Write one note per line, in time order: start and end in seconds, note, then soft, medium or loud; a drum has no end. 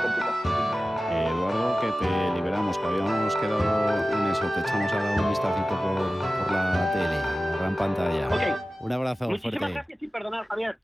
0.00 0.21 G2 medium
0.00 0.22 E3 medium
0.00 0.20 B3 medium
0.00 0.19 F#4 medium
0.00 0.22 F#5 medium
0.00 0.23 F#6 loud
0.06 0.19 F#5 medium
0.19 0.44 E3 soft
0.19 0.45 B3 soft
0.19 0.45 F#4 soft
0.19 0.43 E5 medium
0.19 0.45 E5 medium
0.19 0.44 E6 loud
0.19 bodhran medium
0.44 0.96 A2 medium
0.44 0.98 D3 medium
0.44 0.97 A3 medium
0.44 0.98 F#4 loud
0.44 0.71 D5 medium
0.44 0.75 D5 medium
0.44 0.75 D6 loud
0.44 bodhran medium
0.73 0.96 B4 medium
0.73 0.99 B5 loud
0.73 bodhran medium
0.86 bodhran soft
0.96 1.26 A2 medium
0.96 1.26 D3 medium
0.96 1.27 A3 medium
0.96 1.25 F#4 medium
0.96 1.27 A4 medium
0.96 1.51 A4 medium
0.96 1.29 A5 loud
0.96 bodhran medium
1.26 1.49 D3 soft
1.26 1.50 A3 medium
1.26 1.50 F#4 medium
1.26 1.49 C5 medium
1.26 1.50 C6 loud
1.26 bodhran medium
1.38 bodhran soft
1.49 1.78 A2 medium
1.49 1.78 D3 medium
1.49 1.78 A3 medium
1.49 1.77 F#4 medium
1.49 2.04 D5 medium
1.49 1.99 D5 medium
1.49 2.05 D6 medium
1.49 bodhran medium
1.78 2.02 D3 soft
1.78 2.03 A3 soft
1.78 2.02 F#4 soft
1.78 bodhran medium
2.02 2.54 G2 medium
2.02 2.55 D3 medium
2.02 2.56 B3 medium
2.02 2.57 G4 medium
2.02 2.31 B4 medium
2.02 2.29 B4 medium
2.02 2.31 B5 medium
2.02 bodhran medium
2.31 bodhran medium
2.44 bodhran soft
2.54 3.06 G2 soft
2.54 3.07 D3 medium
2.54 3.07 B3 medium
2.54 3.10 G4 medium
2.54 3.08 B4 medium
2.54 2.82 B4 medium
2.54 2.87 B5 medium
2.54 bodhran medium
2.83 3.08 D5 medium
2.83 3.11 D6 medium
2.83 bodhran soft
2.94 bodhran soft
3.06 3.59 G2 medium
3.06 3.60 D3 medium
3.06 3.60 B3 medium
3.06 3.59 G4 medium
3.06 3.49 E5 medium
3.06 3.48 E6 loud
3.06 bodhran medium
3.36 bodhran medium
3.47 3.60 D5 medium
3.47 3.62 D6 loud
3.57 4.11 C3 medium
3.57 4.12 E3 medium
3.57 4.14 A3 medium
3.57 4.12 G4 medium
3.57 3.85 E5 medium
3.57 3.89 E5 medium
3.57 3.91 E6 loud
3.57 bodhran medium
3.87 4.14 G5 medium
3.87 4.10 G5 medium
3.87 4.14 G6 loud
3.87 bodhran medium
4.00 bodhran soft
4.11 4.41 C3 medium
4.11 4.41 E3 medium
4.11 4.41 A3 medium
4.11 4.40 G4 medium
4.11 4.38 E5 medium
4.11 4.43 E5 medium
4.11 4.43 E6 loud
4.11 bodhran medium
4.41 4.64 E3 soft
4.41 4.65 A3 soft
4.41 4.65 G4 medium
4.41 4.63 G5 medium
4.41 4.65 G5 medium
4.41 4.67 G6 loud
4.41 bodhran soft
4.64 4.93 C3 medium
4.64 4.93 E3 medium
4.64 4.93 A3 medium
4.64 4.91 G4 medium
4.64 4.81 A5 medium
4.64 4.82 A6 loud
4.64 bodhran medium
4.80 4.98 A5 loud
4.80 4.98 A5 medium
4.80 4.99 A6 loud
4.80 4.85 B6 medium
4.92 5.17 E3 soft
4.92 5.17 A3 soft
4.92 5.17 G4 soft
4.92 bodhran medium
4.98 5.16 A5 medium
4.98 5.20 A5 loud
4.98 5.01 G6 medium
4.98 5.20 A6 loud
5.17 5.68 C3 medium
5.17 5.70 D3 medium
5.17 5.70 A3 loud
5.17 5.70 F#4 medium
5.17 5.44 C5 medium
5.17 5.48 C5 medium
5.17 5.48 C6 loud
5.17 bodhran medium
5.45 5.68 A4 medium
5.45 5.72 A4 medium
5.45 5.72 A5 loud
5.45 bodhran medium
5.57 bodhran soft
5.69 5.98 C3 medium
5.69 5.98 D3 medium
5.69 5.98 A3 medium
5.69 5.96 F#4 medium
5.69 5.96 B4 medium
5.69 6.00 B4 medium
5.69 6.01 B5 medium
5.69 bodhran medium
5.97 6.21 D3 soft
5.97 6.22 A3 soft
5.97 6.21 F#4 soft
5.97 6.24 D5 medium
5.97 6.23 D5 medium
5.97 6.25 D6 medium
5.97 bodhran medium
6.09 bodhran soft
6.21 6.50 C3 medium
6.21 6.50 D3 medium
6.21 6.49 A3 medium
6.21 6.48 F#4 medium
6.21 6.52 E5 medium
6.21 6.49 E5 medium
6.21 6.53 E6 loud
6.21 bodhran medium
6.49 6.72 D3 soft
6.49 6.74 A3 soft
6.49 6.74 F#4 soft
6.49 6.72 F#5 medium
6.49 6.76 F#5 medium
6.49 6.76 F#6 loud
6.49 bodhran medium
6.73 7.23 G2 medium
6.73 7.25 D3 medium
6.73 7.25 B3 medium
6.73 7.26 G4 loud
6.73 7.79 G5 medium
6.73 7.75 G5 medium
6.73 7.79 G6 loud
6.73 bodhran medium
7.01 bodhran medium
7.24 7.53 G2 medium
7.24 7.54 D3 medium
7.24 7.53 B3 medium
7.24 7.51 G4 medium
7.24 bodhran medium
7.52 7.78 D3 soft
7.52 7.78 B3 medium
7.52 7.77 G4 medium
7.52 bodhran soft
7.66 bodhran soft
7.78 8.28 G2 medium
7.78 8.30 D3 medium
7.78 8.31 B3 medium
7.78 8.32 G4 medium
7.78 bodhran medium
8.06 bodhran medium
8.29 8.53 G2 medium
8.29 8.53 D3 medium
8.29 8.54 B3 loud
8.29 8.54 G4 medium
8.29 8.57 G5 medium
8.29 8.57 G5 loud
8.29 8.57 G6 medium
8.29 bodhran medium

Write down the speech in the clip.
complicar y mucho. Eduardo, que te liberamos, que habíamos quedado en eso. Te echamos ahora un vistacito por, por la tele, en la gran pantalla. Ok. Un abrazo Muchísimas gracias y perdonad, Javier.